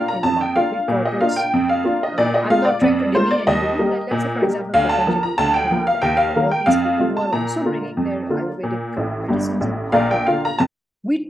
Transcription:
Already playing: A#3 D4 F4
0.08 A#5
0.23 F2 A5
0.41 G5
0.56 A#3 D4 F4 F5
0.88 A#2
1.05 D#5
1.21 A#3 D4 F4 F5
1.36 G5
1.53 F2
1.69 F5
1.84 A#3 D4 F4
2.03 D#5
2.18 A#2 D5
2.34 D#5
2.50 G#3 A#3 F4 F5
2.65 D5
2.81 F2
3.15 G#3 A#3 F4 C5
3.31 D5
3.47 D#2 D#5
3.79 G3 A#3 G4
4.11 A#2
4.42 G3 A#3 G4
4.74 D2 F5
4.89 A5
5.07 F3 A#3 A#4
5.23 A#5
5.38 D2 A5
5.54 G5
5.71 F3 A#3 A#4
5.87 F5
6.02 D#2 G5
6.17 F5
6.36 D#3 A#3 A#4
6.51 G5
6.66 F2 F5
6.99 C3 A3 F4
7.17 A5
7.33 A#2 A#5
7.65 D3 A#3 F4
7.97 F2
8.29 D3 A#3 F4
8.63 A#2
8.97 A1 A2
9.29 G1 G2
9.61 A1 A2
9.92 A#1 A#2 A#4 D5 F5
10.11 G5
10.26 D3 A#3 F4 F5
10.45 A#5
10.59 F1 F2 A5

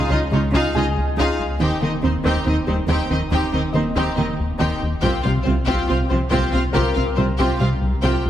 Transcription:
Already playing: C#2 G#5
0.10 C#2 C#3 C#4 D#4 F4 D#5
0.31 C#2 C#3 G#3 D#4 F4 C#5
0.52 C#2 C#3 D#4 F4 G#4 F5
0.74 C#2 C#3 G#3 D#4 F4 G#4 D#5 G#5
0.96 C#2
1.17 C#2 C#3 D#4 F4 G#4 F5
1.39 C#2
1.60 D#1 D#2 D#3 C4 D#4 G4 G5
1.81 D#3 A#3 C4 D#4 D#5
2.03 D#2 D#3 C4 D#4 C5
2.24 D#2 D#3 C4 D#4 G4 G5
2.46 D#2 D#3 C4 D#4 D#5
2.67 D#2 D#3 G3 C4 D#4 C5
2.88 D#2 D#3 C4 D#4 G4 G5
3.10 D#2 D#3 C4 D#4 D#5
3.31 D#2 D#3 C4 D#4 G4 G5
3.52 D#2 D#3 C4 D#4 D#5
3.73 D#2 D#3 A#3 C4 D#4 C5 D#5
3.95 D#2 D#3 C4 D#4 G4 G5
4.17 D#2 D#3 A#3 C4 D#4 D#5
4.39 D#2
4.59 D#2 D#3 C4 D#4 G4 G5
4.82 D#2
5.01 C2 C3 C4 F4 G4 G5, taiko
5.22 C3 G3 C4 F4 F5
5.43 C2 C3 C4 F4 C5
5.66 C2 C3 C4 F4 G4 G5, taiko
5.88 C2 C3 C4 F4 F5
6.09 C2 C3 F3 C4 F4 C5
6.30 C2 C3 C4 F4 G4 G5, taiko
6.52 C2 C3 C4 F4 F5
6.73 C2 C3 C4 F4 G4 A#4 G5, taiko
6.94 C2 C3 C4 F4 F5
7.16 C2 C3 G3 C4 F4 C5
7.38 C2 C3 C4 F4 G4 G5
7.59 C2 C3 G3 C4 F4 F5
7.82 C2
8.02 C2 C3 C4 F4 G4 G5
8.25 C2

